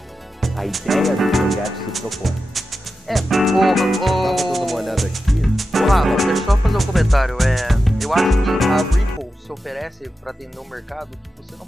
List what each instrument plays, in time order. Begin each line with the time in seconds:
0.43 low conga, cabasa
0.74 cabasa
0.88 hollow-body jazz guitar G3 B3 D4 F#4 A4, cabasa
1.04 cabasa
1.18 hollow-body jazz guitar G3 B3 D4 F#4 A4
1.32 hollow-body jazz guitar G3 B3 D4 F#4 A4, low conga, cabasa
1.51 cabasa
1.65 cabasa
1.95 cabasa
2.12 cabasa
2.25 low conga, cabasa
2.56 cabasa
2.72 cabasa
2.86 cabasa
3.15 low conga, cabasa
3.31 hollow-body jazz guitar G3 B3 D4 F#4 A4, cabasa
3.47 cabasa
3.61 hollow-body jazz guitar G3 B3 D4 F#4 A4
3.75 hollow-body jazz guitar G3 B3 D4 F#4 B4, cabasa
3.94 cabasa
4.07 low conga, cabasa
4.38 cabasa
4.54 cabasa
4.68 cabasa
4.97 low conga, cabasa
5.15 cabasa
5.28 upright bass A1, kick, cabasa
5.44 upright bass A2
5.59 cabasa
5.74 hollow-body jazz guitar G3 B3 C#4 F#4 A4, cabasa
5.88 kick, low conga, cabasa
6.03 hollow-body jazz guitar G3 B3 C#4 F#4 A4
6.17 hollow-body jazz guitar G3 B3 C#4 F#4 A4, cabasa
6.36 cabasa
6.49 kick, cabasa
6.65 upright bass A1
6.79 low conga, cabasa
6.95 upright bass A1, cabasa
7.09 kick, cabasa
7.40 upright bass A1, cabasa
7.57 cabasa
7.70 upright bass A1, kick, low conga, cabasa
7.86 upright bass A2
8.01 cabasa
8.15 hollow-body jazz guitar G3 B3 C#4 F#4 A4, cabasa
8.31 kick, cabasa
8.46 hollow-body jazz guitar G3 B3 C#4 F#4 A4
8.60 hollow-body jazz guitar G3 B3 C#4 F#4 B4, low conga, cabasa
8.78 cabasa
8.91 kick, cabasa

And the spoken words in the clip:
a ideia do projeto se propõe. É, o, o, eu tava dando uma olhada aqui. O Rafa, deixa eu só fazer um comentário. É, eu acho que a Ripple se oferece para atender o mercado que você não